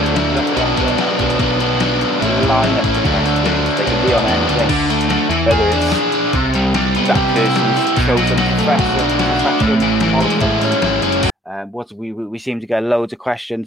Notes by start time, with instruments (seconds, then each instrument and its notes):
Already playing: picked electric bass D2, overdriven electric guitar D3 F#3 A3 D4
0.06 closed hi-hat
0.15 overdriven electric guitar D3 F#3 A3 D4, snare, closed hi-hat
0.37 closed hi-hat
0.47 closed hi-hat
0.55 picked electric bass B1, overdriven electric guitar B2 F#3 B3 D4, closed hi-hat
0.76 picked electric bass B1, overdriven electric guitar F#3 B3 D4, kick, closed hi-hat
0.88 closed hi-hat
0.97 overdriven electric guitar B2 F#3 B3 D4, snare, closed hi-hat
1.17 picked electric bass B1, overdriven electric guitar F#3 B3 D4, kick, closed hi-hat
1.30 closed hi-hat
1.39 picked electric bass B1, overdriven electric guitar B2 F#3 B3 D4, kick, closed hi-hat
1.59 overdriven electric guitar F#3 B3 D4, closed hi-hat
1.79 overdriven electric guitar B2 F#3 B3 D4, snare, closed hi-hat
2.01 closed hi-hat
2.20 picked electric bass A1, overdriven electric guitar A2 E3 A3 C#4 E4, closed hi-hat
2.40 picked electric bass A1, overdriven electric guitar A3 C#4 E4, kick, closed hi-hat
2.62 overdriven electric guitar E3 A3 C#4 E4, snare, closed hi-hat
2.83 picked electric bass A1, overdriven electric guitar A3 C#4 E4, kick, closed hi-hat
2.95 closed hi-hat
3.04 picked electric bass D2, overdriven electric guitar D3 F#3 A3 D4, kick, closed hi-hat
3.24 overdriven electric guitar F#3 A3 D4, closed hi-hat
3.36 snare, closed hi-hat
3.45 overdriven electric guitar D3 F#3 A3 D4, snare, closed hi-hat
3.66 closed hi-hat
3.77 closed hi-hat
3.86 picked electric bass B1, overdriven electric guitar B2 F#3 B3 D4, closed hi-hat
4.05 picked electric bass B1, overdriven electric guitar F#3 B3 D4, kick, closed hi-hat
4.18 closed hi-hat
4.26 picked electric bass E2, overdriven electric guitar B2 F#3 B3 D4, closed hi-hat
4.46 picked electric bass D2, overdriven electric guitar F#3 B3 D4, closed hi-hat
4.59 closed hi-hat
4.69 picked electric bass D2, overdriven electric guitar D3, kick, closed hi-hat, crash
4.89 overdriven electric guitar A3, closed hi-hat
5.01 closed hi-hat
5.09 overdriven electric guitar D3, snare, closed hi-hat
5.29 picked electric bass E2, overdriven electric guitar E3, closed hi-hat
5.51 overdriven electric guitar G#4, kick, closed hi-hat
5.72 overdriven electric guitar D4, closed hi-hat
5.82 closed hi-hat
5.91 overdriven electric guitar G#4, snare, closed hi-hat
6.12 overdriven electric guitar D4, closed hi-hat
6.33 picked electric bass C2, overdriven electric guitar C3, kick, closed hi-hat
6.54 overdriven electric guitar G3, closed hi-hat
6.74 overdriven electric guitar G3, snare, closed hi-hat
6.95 overdriven electric guitar B3, closed hi-hat
7.05 closed hi-hat
7.15 picked electric bass C3, overdriven electric guitar G4, kick, closed hi-hat
7.36 overdriven electric guitar E4, closed hi-hat
7.46 closed hi-hat
7.56 overdriven electric guitar G4, snare, closed hi-hat
7.76 overdriven electric guitar E4, closed hi-hat
7.87 closed hi-hat
7.96 picked electric bass B1, overdriven electric guitar B2, kick, closed hi-hat
8.17 overdriven electric guitar F#3, closed hi-hat
8.27 closed hi-hat
8.37 overdriven electric guitar F#3, snare, closed hi-hat
8.58 overdriven electric guitar A3, closed hi-hat
8.78 picked electric bass B1, overdriven electric guitar F#4, kick, closed hi-hat
8.99 overdriven electric guitar D4, closed hi-hat
9.10 closed hi-hat
9.19 overdriven electric guitar F#4, snare, closed hi-hat
9.39 overdriven electric guitar D4, closed hi-hat
9.60 picked electric bass A1, overdriven electric guitar A2, kick, closed hi-hat
9.80 overdriven electric guitar E3, closed hi-hat
10.00 overdriven electric guitar E3, snare, closed hi-hat
10.21 overdriven electric guitar G#3, closed hi-hat
10.30 closed hi-hat
10.40 picked electric bass A2, overdriven electric guitar E4, kick, closed hi-hat
10.61 overdriven electric guitar C#4, closed hi-hat
10.72 closed hi-hat
10.82 picked electric bass G#1, overdriven electric guitar E4, snare, closed hi-hat
11.02 picked electric bass F#1, overdriven electric guitar C#4, closed hi-hat
11.12 closed hi-hat
11.23 picked electric bass F#1, overdriven electric guitar F#3 A3 C#4 F#4, kick, open hi-hat, crash